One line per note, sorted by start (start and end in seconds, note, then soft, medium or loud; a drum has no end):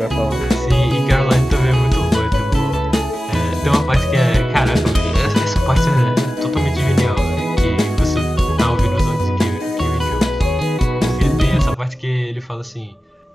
0.00 0.10 G#3 medium
0.00 0.11 B3 medium
0.00 0.11 E4 medium
0.00 0.12 G#4 medium
0.10 0.36 C#2 loud
0.10 0.51 C#3 medium
0.10 0.50 G#3 medium
0.10 0.27 B3 loud
0.10 0.50 B3 medium
0.10 0.28 C#4 medium
0.10 0.27 E4 medium
0.10 0.39 E4 loud
0.10 0.52 E4 medium
0.10 0.27 G#4 loud
0.10 0.31 G#4 medium
0.10 0.53 G#4 medium
0.10 hi-hat pedal medium
0.10 open hi-hat medium
0.30 0.48 B3 medium
0.30 0.48 C#4 medium
0.30 0.48 E4 medium
0.30 0.48 F#4 medium
0.30 0.73 F#4 medium
0.30 hi-hat pedal medium
0.30 open hi-hat medium
0.40 0.66 B1 medium
0.40 0.50 G#4 medium
0.50 0.69 G#3 medium
0.50 0.69 B3 medium
0.50 0.68 B3 medium
0.50 0.68 C#4 medium
0.50 0.68 E4 medium
0.50 0.71 E4 medium
0.50 0.72 G#4 medium
0.50 0.70 B4 medium
0.50 0.68 B4 medium
0.50 snare loud
0.50 hi-hat pedal medium
0.50 open hi-hat medium
0.70 0.88 C#2 medium
0.70 1.10 G#3 medium
0.70 1.11 B3 medium
0.70 0.88 B3 medium
0.70 0.88 C#4 medium
0.70 0.88 E4 medium
0.70 1.13 E4 medium
0.70 0.90 G#4 medium
0.70 1.13 G#4 medium
0.70 0.88 B4 medium
0.70 0.91 C#5 medium
0.70 kick medium
0.70 hi-hat pedal medium
0.70 open hi-hat medium
0.90 1.08 C#3 loud
0.90 1.08 B3 medium
0.90 1.08 C#4 medium
0.90 1.08 E4 medium
0.90 1.10 G#4 medium
0.90 1.09 G#4 medium
0.90 1.10 B4 medium
0.90 hi-hat pedal medium
0.90 open hi-hat loud
1.10 1.28 B2 loud
1.10 1.30 G#3 medium
1.10 1.31 B3 medium
1.10 1.29 B3 medium
1.10 1.29 C#4 medium
1.10 1.29 E4 medium
1.10 1.32 E4 medium
1.10 1.51 F#4 loud
1.10 1.29 G#4 loud
1.10 1.32 G#4 medium
1.10 1.31 B4 medium
1.10 kick medium
1.10 hi-hat pedal medium
1.10 open hi-hat medium
1.30 1.49 C#2 medium
1.30 1.50 G#3 medium
1.30 1.48 B3 loud
1.30 1.51 B3 medium
1.30 1.48 C#4 medium
1.30 1.48 E4 medium
1.30 1.52 E4 medium
1.30 1.48 G#4 loud
1.30 1.51 G#4 medium
1.30 snare loud
1.30 hi-hat pedal medium
1.30 open hi-hat loud
1.34 1.52 G#4 medium
1.50 1.94 C#2 loud
1.50 1.71 A3 medium
1.50 1.86 A3 medium
1.50 1.72 C#4 medium
1.50 1.86 C#4 medium
1.50 1.71 E4 medium
1.50 1.87 E4 medium
1.50 1.72 E4 medium
1.50 1.72 F#4 medium
1.50 1.87 G#4 medium
1.50 1.72 G#4 medium
1.50 kick loud
1.50 hi-hat pedal medium
1.50 open hi-hat medium
1.71 2.12 C#3 medium
1.71 2.10 A3 medium
1.71 2.11 C#4 medium
1.71 2.00 E4 loud
1.71 2.12 E4 medium
1.71 2.14 G#4 medium
1.71 1.91 G#4 loud
1.71 hi-hat pedal medium
1.71 open hi-hat medium
1.91 2.09 A3 medium
1.91 2.09 C#4 medium
1.91 2.09 E4 medium
1.91 2.11 G#4 medium
1.91 2.10 B4 medium
1.91 kick medium
1.91 hi-hat pedal medium
1.91 open hi-hat medium
2.01 2.27 E2 loud
2.01 2.12 G#4 medium
2.11 2.29 A3 medium
2.11 2.29 C#4 medium
2.11 2.30 E4 medium
2.11 2.33 G#4 medium
2.11 2.29 A4 medium
2.11 2.32 B4 medium
2.11 snare loud
2.11 hi-hat pedal medium
2.11 open hi-hat medium
2.15 2.32 B4 loud
2.31 2.49 G#2 medium
2.31 2.70 A3 medium
2.31 2.50 A3 medium
2.31 2.71 C#4 medium
2.31 2.50 C#4 medium
2.31 2.72 E4 medium
2.31 2.50 E4 medium
2.31 2.74 G#4 medium
2.31 2.50 B4 medium
2.31 2.54 B4 loud
2.31 2.53 C#5 medium
2.31 kick medium
2.31 hi-hat pedal medium
2.31 open hi-hat medium
2.52 2.69 C#3 loud
2.52 2.70 A3 medium
2.52 2.70 C#4 medium
2.52 2.70 E4 medium
2.52 2.70 G#4 medium
2.52 2.72 A4 medium
2.52 2.72 B4 medium
2.52 kick loud
2.52 hi-hat pedal medium
2.52 open hi-hat medium
2.71 3.06 C#2 medium
2.71 2.90 A3 medium
2.71 2.90 A3 loud
2.71 2.91 C#4 medium
2.71 2.90 C#4 medium
2.71 2.93 E4 medium
2.71 2.90 E4 medium
2.71 2.93 G#4 medium
2.71 2.91 G#4 loud
2.71 2.93 A4 loud
2.71 2.93 B4 medium
2.71 hi-hat pedal medium
2.71 open hi-hat medium
2.92 3.10 A3 medium
2.92 3.10 A3 loud
2.92 3.12 C#4 medium
2.92 3.10 C#4 medium
2.92 3.10 E4 medium
2.92 3.13 E4 medium
2.92 3.10 G#4 loud
2.92 3.35 G#4 medium
2.92 3.14 G#4 medium
2.92 3.13 A4 medium
2.92 snare loud
2.92 hi-hat pedal medium
2.92 open hi-hat loud
3.12 3.32 A3 medium
3.12 3.30 A3 medium
3.12 3.32 C#4 medium
3.12 3.30 C#4 medium
3.12 3.31 E4 medium
3.12 3.30 E4 medium
3.12 3.33 E4 medium
3.12 3.31 G#4 medium
3.12 3.33 G#4 medium
3.12 hi-hat pedal medium
3.12 open hi-hat medium
3.32 3.59 E2 loud
3.32 3.78 E3 medium
3.32 3.73 G#3 medium
3.32 3.50 B3 medium
3.32 3.74 B3 medium
3.32 3.50 D#4 medium
3.32 3.75 D#4 medium
3.32 3.61 E4 loud
3.32 3.51 E4 medium
3.32 3.51 G#4 loud
3.32 3.76 G#4 medium
3.32 3.96 B4 medium
3.32 hi-hat pedal medium
3.32 open hi-hat medium
3.52 3.70 B3 medium
3.52 3.70 D#4 medium
3.52 3.70 E4 medium
3.52 3.71 F#4 medium
3.52 hi-hat pedal medium
3.52 open hi-hat medium
3.62 3.88 D#2 medium
3.62 3.74 G#4 medium
3.72 3.93 G#3 medium
3.72 3.90 B3 medium
3.72 3.94 B3 medium
3.72 3.90 D#4 medium
3.72 3.95 D#4 medium
3.72 3.91 E4 medium
3.72 3.91 B4 medium
3.72 3.93 B4 medium
3.72 snare loud
3.72 hi-hat pedal medium
3.72 open hi-hat loud
3.76 3.95 G#4 medium
3.93 4.11 E2 medium
3.93 4.33 G#3 medium
3.93 4.11 B3 medium
3.93 4.35 B3 medium
3.93 4.11 D#4 medium
3.93 4.35 D#4 medium
3.93 4.11 E4 medium
3.93 4.37 G#4 medium
3.93 4.11 B4 medium
3.93 4.12 C#5 medium
3.93 4.16 D#5 loud
3.93 kick medium
3.93 hi-hat pedal medium
3.93 open hi-hat medium
4.13 4.31 E3 loud
4.13 4.31 B3 medium
4.13 4.31 D#4 medium
4.13 4.31 E4 medium
4.13 4.31 F#4 medium
4.13 4.33 C#5 medium
4.13 4.72 E5 medium
4.13 hi-hat pedal medium
4.13 open hi-hat loud
4.33 4.52 B2 medium
4.33 4.53 G#3 medium
4.33 4.51 B3 medium
4.33 4.54 B3 medium
4.33 4.51 D#4 medium
4.33 4.55 D#4 medium
4.33 4.52 E4 medium
4.33 4.52 F#4 loud
4.33 4.97 F#4 medium
4.33 4.56 G#4 medium
4.33 4.54 B4 medium
4.33 kick medium
4.33 hi-hat pedal medium
4.33 open hi-hat medium
4.54 4.72 B1 medium
4.54 4.73 G#3 medium
4.54 4.72 B3 loud
4.54 4.75 B3 medium
4.54 4.72 D#4 medium
4.54 4.76 D#4 medium
4.54 4.72 E4 medium
4.54 4.74 G#4 medium
4.54 4.72 G#4 loud
4.54 snare medium
4.58 4.76 G#4 medium
4.65 snare medium
4.75 4.92 D#2 medium
4.75 4.94 G#3 medium
4.75 4.92 B3 medium
4.75 4.95 B3 medium
4.75 4.92 D#4 medium
4.75 4.95 D#4 medium
4.75 4.92 E4 medium
4.75 4.95 G#4 medium
4.75 4.92 G#4 loud
4.75 4.96 G#4 medium
4.75 snare medium
4.86 snare medium
4.95 5.21 E2 loud
4.95 5.35 E3 medium
4.95 5.34 G#3 medium
4.95 5.12 B3 medium
4.95 5.36 B3 medium
4.95 5.12 D#4 medium
4.95 5.37 D#4 medium
4.95 5.23 E4 loud
4.95 5.12 E4 medium
4.95 5.13 G#4 loud
4.95 5.38 G#4 medium
4.95 5.14 D#5 medium
4.95 kick loud
4.95 crash medium
5.14 5.32 B3 medium
5.14 5.32 D#4 medium
5.14 5.32 E4 medium
5.14 5.32 F#4 medium
5.14 5.34 C#5 medium
5.14 kick loud
5.14 hi-hat pedal medium
5.14 open hi-hat medium
5.24 5.51 G#2 medium
5.24 5.35 G#4 medium
5.35 5.54 G#3 medium
5.35 5.53 B3 medium
5.35 5.55 B3 medium
5.35 5.53 D#4 medium
5.35 5.56 D#4 medium
5.35 5.53 E4 medium
5.35 5.53 G#4 medium
5.35 5.57 G#4 medium
5.35 5.75 B4 medium
5.35 5.55 B4 medium
5.35 snare loud
5.35 hi-hat pedal medium
5.35 open hi-hat medium
5.55 5.73 E2 medium
5.55 5.96 G#3 medium
5.55 5.73 B3 medium
5.55 5.97 B3 medium
5.55 5.74 D#4 medium
5.55 5.98 D#4 medium
5.55 5.73 E4 medium
5.55 5.99 G#4 medium
5.55 5.74 B4 medium
5.55 5.76 C#5 medium
5.55 kick medium
5.55 hi-hat pedal medium
5.55 open hi-hat medium
5.76 5.93 E3 loud
5.76 5.94 B3 medium
5.76 5.94 D#4 medium
5.76 5.94 E4 medium
5.76 5.94 G#4 medium
5.76 6.53 B4 medium
5.76 5.95 B4 medium
5.76 kick loud
5.76 hi-hat pedal medium
5.76 open hi-hat loud
5.96 6.30 B2 medium
5.96 6.16 G#3 medium
5.96 6.13 B3 loud
5.96 6.17 B3 medium
5.96 6.14 D#4 medium
5.96 6.17 D#4 medium
5.96 6.14 E4 medium
5.96 6.14 G#4 loud
5.96 6.18 G#4 medium
5.96 6.16 B4 medium
5.96 hi-hat pedal medium
5.96 open hi-hat medium
6.17 6.36 G#3 medium
6.17 6.34 B3 loud
6.17 6.37 B3 medium
6.17 6.34 D#4 medium
6.17 6.38 D#4 medium
6.17 6.34 E4 medium
6.17 6.34 F#4 loud
6.17 6.37 G#4 medium
6.17 snare loud
6.17 hi-hat pedal medium
6.17 open hi-hat loud
6.21 6.39 G#4 medium
6.36 6.56 G#3 medium
6.36 6.54 B3 medium
6.36 6.57 B3 medium
6.36 6.54 D#4 medium
6.36 6.57 D#4 medium
6.36 6.54 E4 medium
6.36 6.58 G#4 medium
6.36 6.54 B4 loud
6.36 hi-hat pedal medium
6.36 open hi-hat medium
6.56 6.82 E2 loud
6.56 6.97 E3 medium
6.56 6.96 G#3 medium
6.56 6.74 B3 loud
6.56 6.97 B3 medium
6.56 6.74 D#4 medium
6.56 6.98 D#4 loud
6.56 6.74 E4 medium
6.56 6.86 E4 loud
6.56 6.74 F#4 loud
6.56 6.75 G#4 medium
6.56 6.99 G#4 medium
6.56 hi-hat pedal medium
6.56 open hi-hat medium
6.77 6.94 B3 medium
6.77 6.94 D#4 medium
6.77 6.95 E4 medium
6.77 7.16 F#4 medium
6.77 6.95 B4 medium
6.77 hi-hat pedal medium
6.77 open hi-hat medium
6.87 7.13 F#2 medium
6.87 6.98 G#4 medium
6.97 7.15 G#3 medium
6.97 7.15 B3 medium
6.97 7.16 B3 medium
6.97 7.15 D#4 medium
6.97 7.17 D#4 medium
6.97 7.15 E4 medium
6.97 7.18 G#4 medium
6.97 7.15 B4 medium
6.97 7.18 B4 medium
6.97 snare loud
6.97 hi-hat pedal medium
6.97 open hi-hat medium
7.16 7.39 E2 medium
7.16 7.56 G#3 medium
7.16 7.34 B3 medium
7.16 7.57 B3 medium
7.16 7.34 D#4 medium
7.16 7.58 D#4 medium
7.16 7.34 E4 medium
7.16 7.35 F#4 medium
7.16 7.36 G#4 medium
7.16 7.59 G#4 medium
7.16 7.38 C#5 medium
7.16 kick medium
7.16 hi-hat pedal medium
7.16 open hi-hat medium
7.37 7.54 E3 loud
7.37 7.55 B3 medium
7.37 7.55 D#4 medium
7.37 7.55 E4 medium
7.37 7.56 G#4 medium
7.37 7.57 B4 medium
7.37 7.55 B4 medium
7.37 hi-hat pedal medium
7.37 open hi-hat loud
7.57 7.75 E2 medium
7.57 7.75 G#3 medium
7.57 7.75 B3 loud
7.57 7.76 B3 medium
7.57 7.75 D#4 medium
7.57 7.77 D#4 medium
7.57 7.75 E4 medium
7.57 8.20 F#4 medium
7.57 7.75 F#4 loud
7.57 7.78 G#4 medium
7.57 7.78 B4 medium
7.57 kick loud
7.57 hi-hat pedal medium
7.57 open hi-hat medium
7.76 7.95 G#2 loud
7.76 7.96 G#3 medium
7.76 7.97 B3 medium
7.76 7.95 B3 loud
7.76 7.95 D#4 medium
7.76 7.98 D#4 medium
7.76 7.95 E4 loud
7.76 7.98 G#4 medium
7.76 7.95 G#4 loud
7.76 7.99 G#4 medium
7.76 snare loud
7.76 hi-hat pedal medium
7.76 open hi-hat loud
7.96 8.41 D#2 medium
7.96 8.16 F#3 medium
7.96 8.32 B3 medium
7.96 8.17 B3 medium
7.96 8.32 D#4 medium
7.96 8.18 D#4 medium
7.96 8.32 F#4 medium
7.96 8.32 G#4 medium
7.96 8.18 G#4 medium
7.96 kick loud
7.96 hi-hat pedal medium
7.96 open hi-hat medium
8.17 8.58 D#3 medium
8.17 8.56 F#3 medium
8.17 8.59 B3 medium
8.17 8.59 D#4 medium
8.17 8.47 F#4 loud
8.17 8.61 G#4 medium
8.17 8.37 D#5 loud
8.17 hi-hat pedal medium
8.17 open hi-hat medium
8.37 8.56 B3 medium
8.37 8.56 D#4 medium
8.37 8.56 F#4 medium
8.37 8.55 B4 medium
8.37 8.58 C#5 medium
8.37 kick medium
8.37 hi-hat pedal medium
8.37 open hi-hat medium
8.48 8.74 D#2 loud
8.48 8.59 G#4 medium
8.57 8.77 F#3 medium
8.57 8.75 B3 medium
8.57 8.76 D#4 medium
8.57 8.79 D#4 medium
8.57 8.75 F#4 medium
8.57 8.76 G#4 medium
8.57 8.96 B4 medium
8.57 8.79 B4 medium
8.57 snare loud
8.57 hi-hat pedal medium
8.57 open hi-hat medium
8.61 8.80 G#4 medium
8.78 8.96 F#2 medium
8.78 9.18 F#3 medium
8.78 8.96 B3 medium
8.78 9.20 B3 medium
8.78 8.96 D#4 medium
8.78 9.20 D#4 medium
8.78 8.96 F#4 medium
8.78 9.22 G#4 medium
8.78 8.96 B4 medium
8.78 8.99 C#5 medium
8.78 kick medium
8.78 hi-hat pedal medium
8.78 open hi-hat medium
8.98 9.16 D#3 loud
8.98 9.16 B3 medium
8.98 9.16 D#4 medium
8.98 9.16 F#4 medium
8.98 9.16 G#4 medium
8.98 9.79 B4 medium
8.98 9.18 B4 medium
8.98 kick medium
8.98 hi-hat pedal medium
8.98 open hi-hat medium
9.19 9.54 F#2 medium
9.19 9.38 F#3 medium
9.19 9.37 B3 loud
9.19 9.40 B3 medium
9.19 9.37 D#4 medium
9.19 9.41 D#4 medium
9.19 9.37 F#4 medium
9.19 9.41 G#4 medium
9.19 9.40 B4 medium
9.19 9.37 B4 loud
9.19 hi-hat pedal medium
9.19 open hi-hat medium
9.40 9.59 F#3 medium
9.40 9.57 B3 loud
9.40 9.60 B3 medium
9.40 9.57 D#4 medium
9.40 9.61 D#4 medium
9.40 9.57 F#4 loud
9.40 9.60 G#4 medium
9.40 9.61 G#4 medium
9.40 9.57 B4 loud
9.40 snare loud
9.40 hi-hat pedal medium
9.40 open hi-hat loud
9.60 9.79 F#3 medium
9.60 9.77 B3 medium
9.60 9.79 B3 medium
9.60 9.77 D#4 medium
9.60 9.80 D#4 medium
9.60 9.78 F#4 medium
9.60 9.78 G#4 loud
9.60 9.81 G#4 medium
9.60 hi-hat pedal medium
9.60 open hi-hat medium
9.79 10.06 D#2 loud
9.79 10.20 D#3 medium
9.79 10.17 F#3 medium
9.79 9.97 B3 medium
9.79 10.19 B3 medium
9.79 10.19 D#4 medium
9.79 9.98 D#4 medium
9.79 10.08 F#4 loud
9.79 9.98 F#4 medium
9.79 9.98 G#4 loud
9.79 10.21 G#4 medium
9.79 9.98 C#5 loud
9.79 hi-hat pedal medium
9.79 open hi-hat medium
10.00 10.18 B3 medium
10.00 10.18 D#4 medium
10.00 10.18 F#4 medium
10.00 10.18 G#4 medium
10.00 10.38 B4 loud
10.00 hi-hat pedal medium
10.00 open hi-hat medium
10.10 10.36 B1 medium
10.10 10.21 G#4 medium
10.18 10.38 F#3 medium
10.18 10.39 B3 medium
10.18 10.38 B3 medium
10.18 10.40 D#4 medium
10.18 10.38 D#4 medium
10.18 10.38 F#4 medium
10.18 10.38 G#4 medium
10.18 10.41 G#4 medium
10.18 10.41 B4 medium
10.18 snare loud
10.18 hi-hat pedal medium
10.18 open hi-hat medium
10.39 10.58 D#2 medium
10.39 10.78 F#3 medium
10.39 10.58 B3 medium
10.39 10.80 B3 medium
10.39 10.58 D#4 medium
10.39 10.80 D#4 medium
10.39 10.58 F#4 medium
10.39 10.58 G#4 medium
10.39 10.58 B4 medium
10.39 10.61 C#5 medium
10.39 kick loud
10.39 hi-hat pedal medium
10.39 open hi-hat medium
10.59 10.78 D#3 loud
10.59 10.78 B3 medium
10.59 10.78 D#4 medium
10.59 10.79 F#4 medium
10.59 10.78 G#4 medium
10.59 10.79 B4 medium
10.59 10.81 B4 medium
10.59 hi-hat pedal medium
10.59 open hi-hat loud
10.79 11.02 B2 loud
10.79 10.98 F#3 medium
10.79 10.98 B3 loud
10.79 11.00 B3 medium
10.79 10.98 D#4 medium
10.79 11.00 D#4 medium
10.79 11.36 F#4 medium
10.79 10.98 F#4 medium
10.79 10.98 G#4 loud
10.79 11.01 G#4 medium
10.79 11.02 B4 medium
10.79 kick medium
10.79 hi-hat pedal medium
10.79 open hi-hat medium
10.99 11.18 B1 medium
10.99 11.18 F#3 medium
10.99 11.18 B3 loud
10.99 11.20 B3 medium
10.99 11.18 D#4 medium
10.99 11.21 D#4 medium
10.99 11.18 F#4 medium
10.99 11.22 G#4 medium
10.99 11.18 B4 loud
10.99 snare loud
10.99 hi-hat pedal medium
10.99 open hi-hat loud
11.20 11.38 B1 medium
11.20 11.41 F#3 medium
11.20 11.38 B3 medium
11.20 11.41 B3 medium
11.20 11.38 D#4 medium
11.20 11.41 D#4 medium
11.20 11.42 D#4 medium
11.20 11.39 F#4 medium
11.20 11.38 G#4 medium
11.20 11.42 G#4 medium
11.20 kick medium
11.20 hi-hat pedal medium
11.20 open hi-hat medium
11.40 11.67 C#2 loud
11.40 11.74 C#3 medium
11.40 11.74 G#3 medium
11.40 11.59 B3 medium
11.40 11.74 B3 medium
11.40 11.58 C#4 medium
11.40 11.59 E4 medium
11.40 11.74 E4 medium
11.40 11.70 E4 loud
11.40 11.59 G#4 loud
11.40 11.74 G#4 medium
11.40 11.59 D#5 loud
11.40 kick loud
11.40 hi-hat pedal medium
11.40 open hi-hat medium
11.59 11.74 B3 medium
11.59 11.74 C#4 medium
11.59 11.74 E4 medium
11.59 11.74 F#4 medium
11.59 11.74 C#5 medium
11.59 kick medium
11.59 hi-hat pedal medium
11.59 open hi-hat medium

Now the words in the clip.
vai falando. sim, e Caroline também é muito boa, tipo. é, tem uma parte que é. Caraca, velho. Essa essa parte é, é totalmente genial, velho. Que você tá ouvindo os áudios de Ke- Kevin Jones. Porque Sim. tem essa parte que ele fala assim.